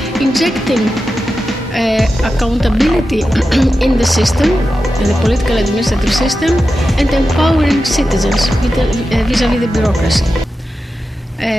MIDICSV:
0, 0, Header, 1, 9, 480
1, 0, Start_track
1, 0, Key_signature, 1, "minor"
1, 0, Tempo, 408163
1, 420, Time_signature, 4, 2, 24, 8
1, 12276, End_track
2, 0, Start_track
2, 0, Title_t, "String section"
2, 0, Program_c, 0, 48
2, 0, Note_on_c, 0, 64, 81
2, 0, Note_on_c, 0, 72, 83
2, 0, Note_on_c, 0, 79, 76
2, 1859, Note_off_c, 0, 64, 0
2, 1860, Note_off_c, 0, 79, 0
2, 1861, Note_off_c, 0, 72, 0
2, 12276, End_track
3, 0, Start_track
3, 0, Title_t, "Ambient pad"
3, 0, Program_c, 1, 92
3, 0, Note_on_c, 1, 48, 86
3, 0, Note_on_c, 1, 55, 79
3, 0, Note_on_c, 1, 64, 95
3, 1827, Note_off_c, 1, 48, 0
3, 1827, Note_off_c, 1, 55, 0
3, 1827, Note_off_c, 1, 64, 0
3, 2340, Note_on_c, 1, 52, 86
3, 2340, Note_on_c, 1, 59, 82
3, 2340, Note_on_c, 1, 67, 98
3, 9973, Note_off_c, 1, 59, 0
3, 9998, Note_off_c, 1, 67, 0
3, 10020, Note_on_c, 1, 57, 80
3, 10020, Note_on_c, 1, 64, 94
3, 12276, Note_off_c, 1, 52, 0
3, 12276, Note_off_c, 1, 57, 0
3, 12276, Note_off_c, 1, 64, 0
3, 12276, End_track
4, 0, Start_track
4, 0, Title_t, "Wobble bass"
4, 0, Program_c, 2, 39
4, 2340, Note_on_c, 2, 28, 100
4, 2561, Note_off_c, 2, 28, 0
4, 2580, Note_on_c, 2, 28, 99
4, 2802, Note_off_c, 2, 28, 0
4, 3780, Note_on_c, 2, 38, 95
4, 4242, Note_off_c, 2, 38, 0
4, 4260, Note_on_c, 2, 28, 102
4, 4482, Note_off_c, 2, 28, 0
4, 4500, Note_on_c, 2, 28, 100
4, 4722, Note_off_c, 2, 28, 0
4, 5220, Note_on_c, 2, 30, 102
4, 5681, Note_off_c, 2, 30, 0
4, 5700, Note_on_c, 2, 28, 99
4, 5922, Note_off_c, 2, 28, 0
4, 5940, Note_on_c, 2, 40, 99
4, 6162, Note_off_c, 2, 40, 0
4, 6180, Note_on_c, 2, 28, 103
4, 6402, Note_off_c, 2, 28, 0
4, 6420, Note_on_c, 2, 28, 101
4, 6642, Note_off_c, 2, 28, 0
4, 7620, Note_on_c, 2, 38, 99
4, 8082, Note_off_c, 2, 38, 0
4, 8100, Note_on_c, 2, 28, 97
4, 8321, Note_off_c, 2, 28, 0
4, 8341, Note_on_c, 2, 28, 100
4, 8562, Note_off_c, 2, 28, 0
4, 9300, Note_on_c, 2, 28, 101
4, 9762, Note_off_c, 2, 28, 0
4, 10020, Note_on_c, 2, 28, 99
4, 10242, Note_off_c, 2, 28, 0
4, 10260, Note_on_c, 2, 28, 100
4, 10482, Note_off_c, 2, 28, 0
4, 11460, Note_on_c, 2, 38, 99
4, 11922, Note_off_c, 2, 38, 0
4, 11940, Note_on_c, 2, 28, 99
4, 12162, Note_off_c, 2, 28, 0
4, 12180, Note_on_c, 2, 28, 98
4, 12276, Note_off_c, 2, 28, 0
4, 12276, End_track
5, 0, Start_track
5, 0, Title_t, "Wobble bass"
5, 0, Program_c, 3, 39
5, 3060, Note_on_c, 3, 28, 97
5, 3522, Note_off_c, 3, 28, 0
5, 4741, Note_on_c, 3, 40, 100
5, 5202, Note_off_c, 3, 40, 0
5, 6900, Note_on_c, 3, 28, 102
5, 7362, Note_off_c, 3, 28, 0
5, 8581, Note_on_c, 3, 40, 98
5, 9042, Note_off_c, 3, 40, 0
5, 9780, Note_on_c, 3, 28, 100
5, 10002, Note_off_c, 3, 28, 0
5, 10740, Note_on_c, 3, 28, 95
5, 11202, Note_off_c, 3, 28, 0
5, 12276, End_track
6, 0, Start_track
6, 0, Title_t, "Impact"
6, 0, Program_c, 4, 103
6, 2340, Note_on_c, 4, 60, 79
6, 4260, Note_off_c, 4, 60, 0
6, 12276, End_track
7, 0, Start_track
7, 0, Title_t, "Riser"
7, 0, Program_c, 5, 103
7, 0, Note_on_c, 5, 60, 81
7, 1860, Note_off_c, 5, 60, 0
7, 12276, End_track
8, 0, Start_track
8, 0, Title_t, "Zap"
8, 0, Program_c, 6, 103
8, 9780, Note_on_c, 6, 60, 58
8, 9906, Note_off_c, 6, 60, 0
8, 12276, End_track
9, 0, Start_track
9, 0, Title_t, "Drums"
9, 64, Note_on_c, 9, 42, 55
9, 179, Note_off_c, 9, 42, 0
9, 179, Note_on_c, 9, 38, 94
9, 179, Note_on_c, 9, 42, 54
9, 296, Note_off_c, 9, 38, 0
9, 296, Note_off_c, 9, 42, 0
9, 304, Note_on_c, 9, 42, 38
9, 418, Note_off_c, 9, 42, 0
9, 418, Note_on_c, 9, 38, 92
9, 418, Note_on_c, 9, 42, 78
9, 536, Note_off_c, 9, 38, 0
9, 536, Note_off_c, 9, 42, 0
9, 544, Note_on_c, 9, 38, 85
9, 544, Note_on_c, 9, 42, 53
9, 658, Note_off_c, 9, 38, 0
9, 658, Note_on_c, 9, 38, 96
9, 662, Note_off_c, 9, 42, 0
9, 776, Note_off_c, 9, 38, 0
9, 784, Note_on_c, 9, 38, 85
9, 898, Note_off_c, 9, 38, 0
9, 898, Note_on_c, 9, 38, 95
9, 898, Note_on_c, 9, 42, 80
9, 1016, Note_off_c, 9, 38, 0
9, 1016, Note_off_c, 9, 42, 0
9, 1024, Note_on_c, 9, 38, 89
9, 1138, Note_off_c, 9, 38, 0
9, 1138, Note_on_c, 9, 38, 97
9, 1255, Note_off_c, 9, 38, 0
9, 1264, Note_on_c, 9, 38, 87
9, 1379, Note_off_c, 9, 38, 0
9, 1379, Note_on_c, 9, 38, 104
9, 1379, Note_on_c, 9, 42, 84
9, 1497, Note_off_c, 9, 38, 0
9, 1497, Note_off_c, 9, 42, 0
9, 1504, Note_on_c, 9, 38, 93
9, 1619, Note_off_c, 9, 38, 0
9, 1619, Note_on_c, 9, 38, 102
9, 1736, Note_off_c, 9, 38, 0
9, 1745, Note_on_c, 9, 38, 97
9, 1862, Note_off_c, 9, 38, 0
9, 2339, Note_on_c, 9, 42, 86
9, 2339, Note_on_c, 9, 49, 105
9, 2340, Note_on_c, 9, 36, 116
9, 2457, Note_off_c, 9, 36, 0
9, 2457, Note_off_c, 9, 42, 0
9, 2457, Note_off_c, 9, 49, 0
9, 2465, Note_on_c, 9, 42, 57
9, 2579, Note_on_c, 9, 37, 66
9, 2582, Note_off_c, 9, 42, 0
9, 2696, Note_off_c, 9, 37, 0
9, 2818, Note_on_c, 9, 42, 82
9, 2936, Note_off_c, 9, 42, 0
9, 3060, Note_on_c, 9, 36, 62
9, 3177, Note_off_c, 9, 36, 0
9, 3298, Note_on_c, 9, 38, 126
9, 3298, Note_on_c, 9, 42, 86
9, 3416, Note_off_c, 9, 38, 0
9, 3416, Note_off_c, 9, 42, 0
9, 3778, Note_on_c, 9, 42, 85
9, 3896, Note_off_c, 9, 42, 0
9, 3904, Note_on_c, 9, 42, 58
9, 3905, Note_on_c, 9, 36, 100
9, 4019, Note_on_c, 9, 37, 61
9, 4019, Note_on_c, 9, 46, 101
9, 4022, Note_off_c, 9, 42, 0
9, 4023, Note_off_c, 9, 36, 0
9, 4136, Note_off_c, 9, 37, 0
9, 4136, Note_off_c, 9, 46, 0
9, 4144, Note_on_c, 9, 42, 39
9, 4258, Note_off_c, 9, 42, 0
9, 4258, Note_on_c, 9, 42, 87
9, 4260, Note_on_c, 9, 36, 121
9, 4375, Note_off_c, 9, 42, 0
9, 4377, Note_off_c, 9, 36, 0
9, 4384, Note_on_c, 9, 42, 57
9, 4499, Note_on_c, 9, 37, 64
9, 4502, Note_off_c, 9, 42, 0
9, 4616, Note_off_c, 9, 37, 0
9, 4739, Note_on_c, 9, 42, 87
9, 4856, Note_off_c, 9, 42, 0
9, 4980, Note_on_c, 9, 36, 66
9, 5098, Note_off_c, 9, 36, 0
9, 5219, Note_on_c, 9, 38, 127
9, 5219, Note_on_c, 9, 42, 85
9, 5337, Note_off_c, 9, 38, 0
9, 5337, Note_off_c, 9, 42, 0
9, 5699, Note_on_c, 9, 37, 77
9, 5699, Note_on_c, 9, 42, 85
9, 5817, Note_off_c, 9, 37, 0
9, 5817, Note_off_c, 9, 42, 0
9, 5825, Note_on_c, 9, 42, 55
9, 5939, Note_on_c, 9, 46, 95
9, 5943, Note_off_c, 9, 42, 0
9, 6057, Note_off_c, 9, 46, 0
9, 6065, Note_on_c, 9, 42, 40
9, 6179, Note_off_c, 9, 42, 0
9, 6179, Note_on_c, 9, 42, 83
9, 6180, Note_on_c, 9, 36, 123
9, 6297, Note_off_c, 9, 42, 0
9, 6298, Note_off_c, 9, 36, 0
9, 6305, Note_on_c, 9, 42, 56
9, 6419, Note_on_c, 9, 37, 61
9, 6422, Note_off_c, 9, 42, 0
9, 6536, Note_off_c, 9, 37, 0
9, 6660, Note_on_c, 9, 42, 83
9, 6777, Note_off_c, 9, 42, 0
9, 6900, Note_on_c, 9, 36, 66
9, 7018, Note_off_c, 9, 36, 0
9, 7139, Note_on_c, 9, 38, 127
9, 7139, Note_on_c, 9, 42, 82
9, 7256, Note_off_c, 9, 38, 0
9, 7256, Note_off_c, 9, 42, 0
9, 7619, Note_on_c, 9, 42, 83
9, 7736, Note_off_c, 9, 42, 0
9, 7745, Note_on_c, 9, 36, 104
9, 7745, Note_on_c, 9, 42, 56
9, 7859, Note_on_c, 9, 37, 61
9, 7859, Note_on_c, 9, 46, 90
9, 7862, Note_off_c, 9, 42, 0
9, 7863, Note_off_c, 9, 36, 0
9, 7976, Note_off_c, 9, 37, 0
9, 7976, Note_off_c, 9, 46, 0
9, 7985, Note_on_c, 9, 42, 40
9, 8099, Note_off_c, 9, 42, 0
9, 8099, Note_on_c, 9, 42, 82
9, 8100, Note_on_c, 9, 36, 120
9, 8217, Note_off_c, 9, 42, 0
9, 8218, Note_off_c, 9, 36, 0
9, 8226, Note_on_c, 9, 42, 52
9, 8339, Note_on_c, 9, 37, 64
9, 8343, Note_off_c, 9, 42, 0
9, 8457, Note_off_c, 9, 37, 0
9, 8579, Note_on_c, 9, 42, 79
9, 8697, Note_off_c, 9, 42, 0
9, 8705, Note_on_c, 9, 37, 63
9, 8820, Note_on_c, 9, 36, 66
9, 8823, Note_off_c, 9, 37, 0
9, 8937, Note_off_c, 9, 36, 0
9, 9060, Note_on_c, 9, 38, 127
9, 9060, Note_on_c, 9, 42, 81
9, 9177, Note_off_c, 9, 38, 0
9, 9177, Note_off_c, 9, 42, 0
9, 9540, Note_on_c, 9, 37, 76
9, 9540, Note_on_c, 9, 42, 81
9, 9657, Note_off_c, 9, 37, 0
9, 9657, Note_off_c, 9, 42, 0
9, 9665, Note_on_c, 9, 42, 51
9, 9780, Note_on_c, 9, 46, 95
9, 9783, Note_off_c, 9, 42, 0
9, 9897, Note_off_c, 9, 46, 0
9, 9905, Note_on_c, 9, 42, 38
9, 10020, Note_off_c, 9, 42, 0
9, 10020, Note_on_c, 9, 36, 120
9, 10020, Note_on_c, 9, 42, 78
9, 10137, Note_off_c, 9, 36, 0
9, 10137, Note_off_c, 9, 42, 0
9, 10145, Note_on_c, 9, 42, 50
9, 10259, Note_on_c, 9, 37, 65
9, 10263, Note_off_c, 9, 42, 0
9, 10377, Note_off_c, 9, 37, 0
9, 10500, Note_on_c, 9, 42, 78
9, 10617, Note_off_c, 9, 42, 0
9, 10740, Note_on_c, 9, 36, 67
9, 10857, Note_off_c, 9, 36, 0
9, 10980, Note_on_c, 9, 38, 121
9, 10980, Note_on_c, 9, 42, 79
9, 11098, Note_off_c, 9, 38, 0
9, 11098, Note_off_c, 9, 42, 0
9, 11460, Note_on_c, 9, 42, 79
9, 11577, Note_off_c, 9, 42, 0
9, 11585, Note_on_c, 9, 42, 51
9, 11586, Note_on_c, 9, 36, 97
9, 11699, Note_on_c, 9, 37, 61
9, 11699, Note_on_c, 9, 46, 92
9, 11703, Note_off_c, 9, 36, 0
9, 11703, Note_off_c, 9, 42, 0
9, 11816, Note_off_c, 9, 37, 0
9, 11816, Note_off_c, 9, 46, 0
9, 11825, Note_on_c, 9, 42, 35
9, 11939, Note_off_c, 9, 42, 0
9, 11939, Note_on_c, 9, 42, 76
9, 11940, Note_on_c, 9, 36, 116
9, 12056, Note_off_c, 9, 42, 0
9, 12058, Note_off_c, 9, 36, 0
9, 12065, Note_on_c, 9, 42, 53
9, 12179, Note_on_c, 9, 37, 69
9, 12183, Note_off_c, 9, 42, 0
9, 12276, Note_off_c, 9, 37, 0
9, 12276, End_track
0, 0, End_of_file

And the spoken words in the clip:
injecting accountability in the system, in the political administrative system, and empowering citizens vis a vis the bureaucracy.